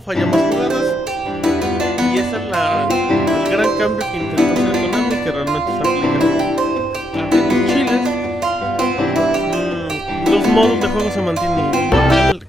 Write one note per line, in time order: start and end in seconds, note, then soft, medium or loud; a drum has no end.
0.15 0.32 C3 medium
0.15 0.33 E3 medium
0.15 0.33 G3 medium
0.15 0.32 D4 medium
0.15 0.32 E4 medium
0.33 0.87 E3 soft
0.33 0.88 G3 medium
0.33 0.88 D4 soft
0.33 0.87 E4 medium
0.33 0.51 E4 medium
0.52 0.70 G4 medium
0.70 1.06 C5 medium
0.88 muted nylon-string guitar stroke medium
1.07 1.42 G4 medium
1.25 1.43 E3 soft
1.25 1.43 G3 soft
1.25 1.43 D4 soft
1.25 1.42 E4 soft
1.43 1.62 E3 soft
1.43 1.60 G3 soft
1.43 1.60 B3 medium
1.43 1.61 D4 medium
1.43 1.61 E4 medium
1.61 1.79 G3 medium
1.61 1.79 B3 medium
1.61 1.80 B3 medium
1.61 1.78 F4 medium
1.80 2.35 B3 soft
1.80 1.98 D4 medium
1.80 2.34 F4 medium
1.98 2.16 B3 medium
2.17 2.53 D4 medium
2.35 muted nylon-string guitar stroke soft
2.54 2.89 F4 medium
2.71 2.89 G3 soft
2.71 2.90 B3 soft
2.71 2.88 F4 soft
2.90 3.09 B3 soft
2.90 3.26 C4 medium
2.90 3.08 F4 medium
3.09 3.27 C3 medium
3.09 3.27 E3 medium
3.09 3.27 G3 medium
3.09 3.27 D4 medium
3.09 3.26 E4 medium
3.27 3.81 E3 soft
3.27 3.82 G3 soft
3.27 3.83 D4 medium
3.27 3.82 E4 medium
3.27 3.45 E4 medium
3.46 3.64 G4 medium
3.64 4.00 C5 medium
3.82 muted nylon-string guitar stroke soft
4.01 4.37 G4 medium
4.19 4.37 E3 soft
4.19 4.37 G3 soft
4.19 4.37 D4 soft
4.19 4.36 E4 soft
4.37 4.56 E3 medium
4.37 4.54 G3 medium
4.37 4.55 B3 medium
4.37 4.56 D4 medium
4.37 4.55 E4 medium
4.55 4.73 G3 medium
4.55 4.74 B3 medium
4.55 4.73 F4 medium
4.74 5.28 B3 soft
4.74 4.92 D4 medium
4.74 5.29 F4 medium
4.93 5.10 B3 medium
5.11 5.47 D4 medium
5.29 muted nylon-string guitar stroke medium
5.47 5.83 F4 medium
5.66 5.84 G3 soft
5.66 5.84 B3 soft
5.66 5.83 F4 soft
5.84 6.03 B3 soft
5.84 6.20 C4 medium
5.84 6.02 F4 medium
6.02 6.20 C3 medium
6.02 6.21 E3 medium
6.02 6.21 G3 medium
6.02 6.20 D4 medium
6.02 6.19 E4 medium
6.20 6.75 E3 soft
6.20 6.76 G3 soft
6.20 6.77 D4 medium
6.20 6.75 E4 medium
6.20 6.39 E4 medium
6.39 6.57 G4 medium
6.58 6.94 C5 medium
6.76 muted nylon-string guitar stroke soft
6.95 7.31 G4 medium
7.13 7.31 E3 soft
7.13 7.31 G3 soft
7.13 7.31 D4 soft
7.13 7.30 E4 soft
7.32 7.51 E3 medium
7.32 7.48 G3 soft
7.32 7.49 B3 medium
7.32 7.50 D4 medium
7.32 7.49 E4 medium
7.49 7.68 G3 medium
7.49 7.68 B3 medium
7.49 7.67 F4 medium
7.68 8.23 B3 soft
7.68 7.87 D4 medium
7.68 8.23 F4 medium
7.87 8.05 B3 medium
8.05 8.41 D4 medium
8.24 muted nylon-string guitar stroke medium
8.42 8.78 F4 medium
8.60 8.78 G3 soft
8.60 8.79 B3 soft
8.60 8.77 F4 soft
8.79 8.98 B3 soft
8.79 9.15 C4 medium
8.79 8.97 F4 medium
8.98 9.15 C3 medium
8.98 9.15 E3 medium
8.98 9.16 G3 medium
8.98 9.15 D4 medium
8.98 9.15 E4 medium
9.16 9.70 E3 soft
9.16 9.71 G3 medium
9.16 9.72 D4 medium
9.16 9.34 E4 medium
9.16 9.70 E4 medium
9.34 9.52 G4 medium
9.53 9.88 C5 medium
9.71 muted nylon-string guitar stroke medium
9.90 10.25 G4 medium
10.08 10.26 E3 soft
10.08 10.26 G3 soft
10.08 10.26 D4 soft
10.08 10.25 E4 soft
10.26 10.45 E3 medium
10.26 10.43 G3 medium
10.26 10.43 B3 medium
10.26 10.44 D4 medium
10.26 10.44 E4 medium
10.44 10.62 G3 medium
10.44 10.62 B3 medium
10.44 10.63 B3 medium
10.44 10.62 F4 medium
10.63 11.18 B3 medium
10.63 10.81 D4 medium
10.63 11.18 F4 medium
10.81 10.99 B3 medium
11.00 11.36 D4 medium
11.18 muted nylon-string guitar stroke medium
11.36 11.72 F4 medium
11.55 11.73 G3 soft
11.55 11.73 B3 soft
11.55 11.72 F4 soft
11.73 11.92 B3 medium
11.73 11.91 C4 medium
11.73 11.91 F4 medium
11.92 12.32 C2 medium
11.92 12.10 C3 medium
11.92 12.10 E3 medium
11.92 12.10 G3 medium
11.92 12.10 C4 medium
11.92 12.09 E4 medium
11.92 12.09 A4 medium
11.92 high bongo medium
12.10 12.32 E3 soft
12.10 12.32 G3 medium
12.10 12.32 C4 medium
12.10 12.32 E4 medium
12.10 12.32 G4 medium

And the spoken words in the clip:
falla más jugadas. Y ese es la, el gran cambio que intentó hacer Konami, que realmente está aplicado a medios chiles. Mm, los modos de juego se mantienen igual.